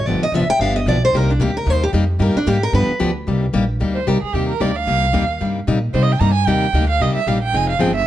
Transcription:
0.06 upright bass G1, steel-string acoustic guitar D3 F3 B3 D4 G4 D5
0.21 steel-string acoustic guitar D#5, muted upright bass stroke
0.32 upright bass F1, steel-string acoustic guitar D3 F3 B3 D4 G4 E5
0.48 steel-string acoustic guitar G5, muted upright bass stroke
0.59 upright bass G1, steel-string acoustic guitar D3 F3 B3 D4 G4 F5
0.76 steel-string acoustic guitar D#5
0.86 upright bass B1, steel-string acoustic guitar D3 F3 B3 D4 G4 D5
1.05 steel-string acoustic guitar C5
1.13 upright bass C2, steel-string acoustic guitar C3 G3 A#3 D#4 G4 A#4
1.30 steel-string acoustic guitar D4
1.40 upright bass D2, steel-string acoustic guitar C3 G3 A#3 D#4 G4
1.57 steel-string acoustic guitar A#4
1.66 upright bass D#2, steel-string acoustic guitar C3 G3 A#3 D#4 G4
1.70 steel-string acoustic guitar C5
1.84 steel-string acoustic guitar G4
1.93 upright bass F2, steel-string acoustic guitar C3 G3 A#3 D#4 G4
2.19 upright bass G2, steel-string acoustic guitar C3 G3 A#3 D#4 G4 A#4
2.35 steel-string acoustic guitar D4, muted upright bass stroke
2.46 upright bass G#2, steel-string acoustic guitar C3 G3 A#3 D#4 G4
2.63 steel-string acoustic guitar A#4
2.73 upright bass G2, steel-string acoustic guitar D3 F3 B3 D4 G4 B4
2.99 upright bass D2, steel-string acoustic guitar D3 F3 B3 D4 G4
3.27 upright bass C2, steel-string acoustic guitar C3 G3 A#3 D#4 G4
3.53 upright bass A#1, steel-string acoustic guitar C3 G3 A#3 D#4 G4
3.80 upright bass D2, steel-string acoustic guitar C3 G3 A#3 D#4 G4
3.94 violin C5
4.07 upright bass C2, steel-string acoustic guitar C3 G3 A#3 D#4 G4, violin A#4
4.22 violin G#4, muted upright bass stroke
4.33 upright bass D#2, steel-string acoustic guitar C3 G3 A#3 D#4 G4, violin G4
4.49 violin A#4
4.60 upright bass D2, steel-string acoustic guitar C3 G3 A#3 D#4 G4, violin D5
4.75 violin F5
4.87 upright bass C2, steel-string acoustic guitar C3 G3 A#3 D#4 G4
5.13 upright bass D#2, steel-string acoustic guitar C3 G3 A#3 D#4 G4
5.41 upright bass G2, steel-string acoustic guitar C3 G3 A#3 D#4 G4
5.67 upright bass A#2, steel-string acoustic guitar C3 G3 A#3 D#4 G4
5.93 upright bass C3, steel-string acoustic guitar C3 G3 A#3 D#4 G4, violin C5
6.03 violin D#5
6.12 violin G5
6.20 upright bass G2, steel-string acoustic guitar C3 G3 A#3 D#4 G4, violin A#5
6.34 violin G#5
6.47 upright bass D#2, steel-string acoustic guitar C3 G3 A#3 D#4 G4, violin G5
6.73 upright bass D2, steel-string acoustic guitar C3 G3 A#3 D#4 G4
6.89 violin F5
7.00 upright bass C2, steel-string acoustic guitar C3 G3 A#3 D#4 G4, violin D#5
7.15 violin E5
7.26 upright bass A#1, steel-string acoustic guitar C3 G3 A#3 D#4 G4, violin F5
7.43 violin G5
7.53 upright bass F1, steel-string acoustic guitar F3 C4 D#4 G#4, violin G#5
7.69 violin F5
7.79 upright bass G1, steel-string acoustic guitar F3 C4 D#4 G#4, violin G5
7.95 violin E5

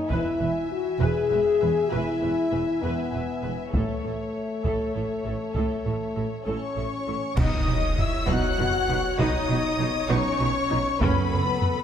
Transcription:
0.10 double bass section E1, cello section E2, french horn section E4, viola section B4, violin section E5 G#5, taiko
0.40 double bass section E1, cello section E2, viola section B4
0.71 french horn section F#4
1.00 double bass section E1, cello section E2, french horn section G#4, viola section B4
1.31 double bass section E1, cello section E2, viola section B4
1.61 double bass section E1, cello section E2, viola section B4
1.92 double bass section E1, cello section E2, french horn section E4, viola section B4
2.22 double bass section E1, cello section E2, viola section B4
2.52 double bass section E1, cello section E2, viola section B4
2.81 double bass section E1, cello section E2, french horn section B3, viola section B4
3.13 double bass section E1, cello section E2, viola section B4
3.42 double bass section E1, cello section E2, viola section B4
3.72 double bass section A1, cello section A2, french horn section A3, viola section A4, violin section C#5 E5, taiko
4.03 double bass section A1, cello section A2, viola section A4
4.64 double bass section A1, cello section A2, viola section A4, taiko
4.94 double bass section A1, cello section A2, viola section A4
5.24 double bass section A1, cello section A2, viola section A4
5.55 double bass section A1, cello section A2, viola section A4, taiko
5.85 double bass section A1, cello section A2, viola section A4
6.15 double bass section A1, cello section A2, viola section A4
6.45 double bass section A1, cello section A2, french horn section C#4, viola section A4, violin section C#5 C#6
6.76 double bass section A1, cello section A2, viola section A4
7.07 double bass section A1, cello section A2, viola section A4
7.37 double bass section B1, cello section B2, viola section D#4 C#5, french horn section D#4, violin section D#5 D#6, concert bass drum, taiko, crash, impact
7.67 double bass section B1, cello section B2, viola section D#4
7.98 french horn section E4, violin section E5 E6, taiko low
8.27 double bass section B1, cello section B2, viola section D#4, french horn section F#4, violin section F#5 F#6, taiko
8.58 double bass section B1, cello section B2, viola section D#4, taiko low
8.88 double bass section B1, cello section B2, viola section D#4
9.19 double bass section B1, cello section B2, french horn section D#4, viola section D#4, violin section D#5 D#6, taiko
9.48 double bass section B1, cello section B2, viola section D#4
9.79 double bass section B1, cello section B2, viola section D#4
10.09 double bass section B1, cello section B2, french horn section C#4, viola section D#4, violin section C#5 C#6
10.40 double bass section B1, cello section B2, viola section D#4
10.70 double bass section B1, cello section B2, viola section D#4
11.00 double bass section F#1, cello section F#2, timpani F#2, french horn section B3, viola section C#4 A4, violin section B4 B5, taiko
11.30 double bass section F#1, cello section F#2, viola section C#4
11.62 taiko low

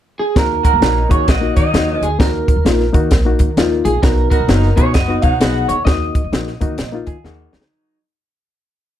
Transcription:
0.19 clean electric guitar G#4
0.36 upright bass D#2, reed electric piano A#3 D#4 F#4, clean electric guitar A#4, kick, snare, closed hi-hat
0.63 saxophone section A#3 D#4 F#4, clean electric guitar A#4, kick, closed hi-hat
0.73 upright bass D#2
0.81 upright bass A#1, saxophone section F#3 A#3 D#4, reed electric piano A#3 D#4 F#4, snare, closed hi-hat
1.09 upright bass D#3, reed electric piano A#3 D#4 F#4, saxophone section C#4 F4 G#4, clean electric guitar C#5, kick, closed hi-hat
1.27 upright bass A#1, saxophone section A#3 D#4 F#4, clean electric guitar D#5, kick, snare, closed hi-hat
1.41 reed electric piano A#3 D#4 F#4
1.56 upright bass D#3, saxophone section F#3 A#3 D#4, clean electric guitar D#5, kick, closed hi-hat
1.73 upright bass D#2, saxophone section F#3 A#3 D#4, reed electric piano A#3 D#4 F#4, snare, closed hi-hat
2.01 upright bass D2, clean electric guitar G#4, closed hi-hat
2.19 upright bass D#2, reed electric piano A#3 D#4 F#4, clean electric guitar A#4, kick, snare, closed hi-hat
2.48 kick, closed hi-hat
2.56 upright bass D#2
2.65 upright bass A#1, reed electric piano A#3 D#4 F4, snare, closed hi-hat
2.80 snare
2.93 upright bass D#3, reed electric piano A#3 D#4 F#4, kick, closed hi-hat
3.11 upright bass A#1, kick, snare, closed hi-hat
3.25 reed electric piano A#3 D#4 F#4
3.39 upright bass D#3, kick, closed hi-hat
3.57 upright bass D#2, reed electric piano A#3 D#4 F4, snare, closed hi-hat
3.85 upright bass A#1, clean electric guitar G#4, closed hi-hat
4.03 upright bass B1, reed electric piano B3 D#4 F#4, clean electric guitar A#4, kick, snare, closed hi-hat
4.30 saxophone section B3 D#4 F#4, clean electric guitar A#4, kick, closed hi-hat
4.40 upright bass B1
4.48 upright bass F#1, saxophone section F#3 B3 D#4, reed electric piano B3 D#4 F#4, snare, closed hi-hat
4.63 snare
4.76 upright bass B2, reed electric piano B3 D#4 F#4, saxophone section C#4 F4 G#4, clean electric guitar C#5, kick, closed hi-hat
4.94 upright bass F#1, saxophone section B3 D#4 F#4, clean electric guitar D#5, kick, snare, closed hi-hat
5.08 reed electric piano B3 D#4 F#4
5.22 upright bass B2, saxophone section F#3 B3 D#4, clean electric guitar F#5, kick, closed hi-hat
5.40 upright bass B1, reed electric piano B3 D#4 G#4, saxophone section B3 D#4 F#4, snare, closed hi-hat
5.69 upright bass D#2, clean electric guitar C#5, closed hi-hat
5.85 upright bass D#2, reed electric piano A#3 D#4 F#4, clean electric guitar D#5, kick, snare, closed hi-hat
6.15 kick, closed hi-hat
6.24 upright bass D#2
6.32 upright bass A#1, reed electric piano A#3 D#4 F#4, snare, closed hi-hat
6.47 snare
6.61 upright bass D#3, reed electric piano A#3 D#4 F#4, kick, closed hi-hat
6.78 upright bass A#1, snare, closed hi-hat
6.92 reed electric piano A#3 D#4 F4
7.07 upright bass D#3, clean electric guitar G#4, kick, closed hi-hat
7.24 upright bass D#2, reed electric piano A#3 D#4 G#4, clean electric guitar A#3 F#4, snare
7.53 upright bass D2, clean electric guitar F#3 D#4, snare
7.62 snare

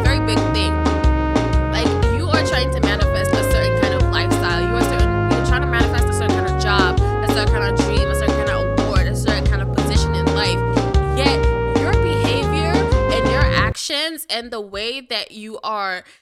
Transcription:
0.04 picked electric bass G#1, grand piano G#2, tonewheel organ D#3 F#3 G#3 C4 F#5, trumpet D#4, kick, closed hi-hat
0.36 grand piano C4 F#4 G#4 D#5, snare, closed hi-hat
0.54 picked electric bass D#2, closed hi-hat
0.85 grand piano C4 F#4 G#4 D#5, snare, closed hi-hat
1.04 picked electric bass C2, kick, closed hi-hat
1.35 picked electric bass A#1, grand piano C4 F#4 G#4 D#5, snare, closed hi-hat
1.53 picked electric bass C2, kick, closed hi-hat
1.84 picked electric bass F1, grand piano C4 F#4 G#4 A#4, trumpet G#4, snare, closed hi-hat
2.02 picked electric bass F#1, tonewheel organ F3 A#3 C#4, trumpet A#4, kick, closed hi-hat
2.34 grand piano C#4 F#4 A#4 F5, trumpet C5, snare, closed hi-hat
2.52 picked electric bass C#2, closed hi-hat
2.83 grand piano C#4 F#4 A#4 D#5, snare, closed hi-hat
2.98 picked electric bass F#1, tonewheel organ D#3 A3 F#4, trumpet D#5, closed hi-hat
3.02 trumpet C#5, kick
3.33 picked electric bass G#1, grand piano C#4 F#4 A4 D#5, trumpet C5, snare, closed hi-hat
3.51 picked electric bass A1, kick, closed hi-hat
3.82 picked electric bass F1, grand piano C#4 F#4 A4 F#5, snare, closed hi-hat
4.00 picked electric bass G#1, grand piano G#2, tonewheel organ G#3 F4, trumpet F4, kick, closed hi-hat
4.31 grand piano C#4 F4 G#4 F5, snare, closed hi-hat
4.50 picked electric bass A#1, closed hi-hat
4.80 grand piano C#4 F4 G#4 C#5, snare, closed hi-hat
4.99 picked electric bass G#1, grand piano G#2, tonewheel organ G#3 C4 D#4, kick, closed hi-hat
5.31 picked electric bass C2, grand piano C4 D#4 G#4 D#5, snare, closed hi-hat
5.48 picked electric bass C#2, kick, closed hi-hat
5.80 picked electric bass F1, grand piano C4 D#4 G#4 A#4, trumpet G#4, kick, snare, closed hi-hat
5.97 picked electric bass F#1, tonewheel organ C#3 F#3 A#3 C#4 F#4, trumpet G#4, kick, closed hi-hat
6.29 grand piano A#3 F4 F#4 C#5, trumpet F#4, snare, closed hi-hat
6.47 picked electric bass C#2, closed hi-hat
6.79 grand piano A#3 F4 F#4 G#4, snare, closed hi-hat
6.97 picked electric bass G#1, grand piano G#2, tonewheel organ D#3 G#3 A#3 F#4, trumpet G#4, kick, closed hi-hat
7.29 grand piano A#3 F#4 G#4 C#5, snare, closed hi-hat
7.47 picked electric bass A#1, trumpet A#4, kick, closed hi-hat
7.79 picked electric bass C2, grand piano A#3 F#4 G#4 C#5, snare, closed hi-hat
7.97 picked electric bass C#2, grand piano C#3, tonewheel organ F3 B3 G#4, trumpet C#5, kick, closed hi-hat
8.28 grand piano B3 F4 G#4 C#5, trumpet C#5, snare, closed hi-hat
8.47 picked electric bass G#1, closed hi-hat
8.77 grand piano B3 F4 G#4 D#5, snare, closed hi-hat
8.96 picked electric bass B1, kick, closed hi-hat
9.28 picked electric bass C#2, grand piano B3 F4 G#4 C#5, snare, closed hi-hat
9.46 picked electric bass B1, kick, closed hi-hat
9.77 picked electric bass D2, grand piano B3 F4 G#4 C#5, trumpet G#4, snare, closed hi-hat
9.95 picked electric bass D#2, grand piano D#3, tonewheel organ D#3 G3 A#3 G4, trumpet A#4, kick, closed hi-hat
10.26 grand piano A#3 D#4 G4 C#5, snare, closed hi-hat
10.45 picked electric bass A#1, closed hi-hat
10.76 grand piano A#3 D#4 G4 C5, trumpet G4, snare, closed hi-hat
10.94 picked electric bass C#2, trumpet G4, kick, closed hi-hat
11.25 grand piano A#3 D#4 G4 A#4, trumpet A#4, snare, closed hi-hat
11.43 picked electric bass A#1, kick, closed hi-hat
11.75 picked electric bass G1, grand piano A#3 D#4 G4 A#4, snare, closed hi-hat
11.92 picked electric bass G#1, grand piano G#2, tonewheel organ F#3 G#3 F#4, trumpet A#4, kick, closed hi-hat
12.24 grand piano G#3 D#4 F#4 C#5, snare, closed hi-hat
12.42 picked electric bass D#2, trumpet G#4, closed hi-hat
12.73 grand piano G#3 D#4 F#4 A#4, trumpet A#4, snare, closed hi-hat
12.92 picked electric bass G#1, grand piano G#2, tonewheel organ C4, trumpet C5, kick, snare
13.09 snare
13.23 picked electric bass C2, grand piano G#3 D#4 F#4 C5, snare
13.41 picked electric bass A#1, kick, mid tom
13.58 floor tom

